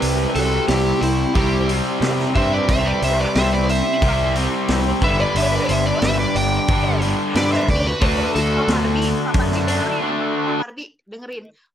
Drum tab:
HH |o-o-o-o-o-o-o-o-|o-o-o-o-o-o-o-o-|o-o-o-o-o-o-o-o-|o-o-o-o-o-o-----|
SD |----o-------oo--|----o-------o---|----o-------oo--|----o----o------|
BD |--------o-----o-|o-------o-----o-|--------o-----o-|o-------o-------|